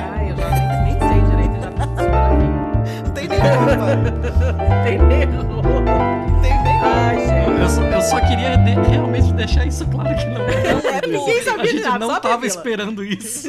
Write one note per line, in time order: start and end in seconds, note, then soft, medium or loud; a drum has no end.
0.00 0.15 D#2 medium
0.16 0.26 D2 medium
0.26 0.37 C2 medium
0.37 0.47 A1 medium
0.37 0.49 D5 medium
0.48 0.79 C2 medium
0.52 0.70 G5 medium
0.70 0.99 F5 medium
0.80 1.11 F1 medium
1.00 1.42 A3 medium
1.00 1.43 D4 medium
1.00 1.43 D#4 medium
1.00 1.43 G4 medium
1.00 1.08 A5 loud
1.11 1.43 G1 medium
1.44 1.64 A1 medium
1.65 muted upright bass stroke soft
1.76 2.08 A#1 medium
1.99 2.10 F4 medium
1.99 2.10 C5 medium
1.99 2.10 D5 medium
1.99 2.10 F5 medium
2.08 2.39 C2 medium
2.13 2.31 A4 medium
2.13 2.31 D#5 medium
2.13 2.31 F5 medium
2.13 2.31 A5 medium
2.30 2.72 A3 medium
2.30 2.72 D4 medium
2.30 2.72 D#4 medium
2.30 2.72 G4 medium
2.40 2.60 D2 loud
2.61 muted upright bass stroke soft
2.73 3.05 A2 medium
3.06 3.37 F2 medium
3.30 3.40 G4 medium
3.30 3.40 D5 medium
3.30 3.40 D#5 medium
3.30 3.40 G5 medium
3.38 3.69 C3 medium
3.38 3.60 A#4 medium
3.38 3.60 E5 medium
3.38 3.60 G5 medium
3.38 3.60 A#5 medium
3.59 4.01 A#3 medium
3.59 4.01 D4 medium
3.59 4.01 E4 medium
3.59 4.01 A4 medium
3.70 4.02 A2 medium
4.02 4.34 D2 medium
4.35 4.66 E2 medium
4.59 4.69 G4 medium
4.59 4.69 D5 medium
4.59 4.69 E5 medium
4.59 4.69 G5 medium
4.66 4.98 G2 medium
4.66 4.89 B5 medium
4.71 4.89 B4 medium
4.71 4.89 F5 medium
4.71 4.89 G5 medium
4.99 5.31 D2 medium
4.99 5.18 B3 medium
4.99 5.18 E4 medium
4.99 5.18 F4 medium
4.99 5.19 A4 medium
5.31 5.43 B1 medium
5.42 5.52 G1 medium
5.53 5.63 F1 medium
5.63 5.95 A1 medium
5.63 6.13 B3 medium
5.63 6.13 E4 medium
5.63 6.13 F4 medium
5.63 6.14 G4 medium
5.87 5.98 A4 medium
5.87 5.98 E5 medium
5.87 5.97 F5 medium
5.87 5.97 A5 medium
5.96 6.27 G1 medium
5.96 6.11 B4 medium
5.96 6.11 F5 medium
5.96 6.11 G5 medium
5.96 6.11 B5 medium
6.28 6.60 E1 medium
6.51 6.62 G#5 loud
6.60 6.80 F1 medium
6.65 6.83 A5 loud
6.82 7.24 B3 medium
6.82 7.24 E4 medium
6.82 7.24 F4 medium
6.82 7.24 A4 medium
6.82 6.95 G5 medium
6.82 muted upright bass stroke soft
6.92 7.12 A1 medium
6.97 7.15 F5 medium
7.13 7.27 D5 medium
7.13 muted upright bass stroke soft
7.25 7.44 C2 medium
7.25 7.47 E5 medium
7.46 7.88 A#3 medium
7.46 7.88 D4 medium
7.46 7.88 E4 medium
7.46 7.59 G4 medium
7.46 7.89 A4 medium
7.46 muted upright bass stroke soft
7.58 7.89 D2 medium
7.58 7.79 A#4 medium
7.81 7.91 D5 loud
7.90 8.21 E2 medium
7.90 8.11 E5 loud
8.11 8.22 G5 loud
8.22 8.54 F2 medium
8.22 8.43 F#5 medium
8.45 8.74 F5 medium
8.55 8.86 G2 medium
8.76 9.17 B3 medium
8.76 9.18 E4 medium
8.76 9.18 F4 medium
8.76 9.18 A4 medium
8.87 9.18 A2 medium
9.19 9.50 F2 medium
9.51 9.83 D2 medium
9.84 10.15 C2 medium
10.05 10.16 E5 medium
10.16 10.47 A#1 medium
10.16 10.37 D5 medium
10.39 10.50 B4 medium
10.48 10.59 A1 medium
10.52 10.70 C5 medium
10.59 10.69 G1 medium
10.69 10.79 E1 medium
10.69 10.81 A#3 medium
10.69 10.81 D4 medium
10.69 10.81 E4 soft
10.69 10.81 A4 medium